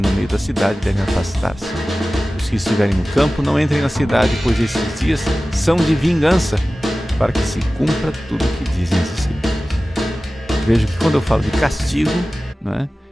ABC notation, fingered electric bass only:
X:1
M:4/4
L:1/16
Q:1/4=115
K:Fmix
V:1 name="Fingered electric bass" clef=bass
F,,,2 z F,,, z2 G,,,2 F,,2 C,,2 z E,, F,,2 | F,,,2 z F,,, z2 F,,,2 C,,2 F,,4 F,,,2 | [K:Gmix] G,,,3 B,,,3 G,,,2 D,,2 G,,2 G,,,2 F,,,2 | G,,,3 B,,,3 G,,,2 G,,,2 A,,,2 B,,,2 C,,2 |
D,,3 F,,3 D,,2 D,,2 E,,2 B,,,2 C,,2 | D,,3 F,,3 D,,4 D,,2 A,,,2 B,,,2 |]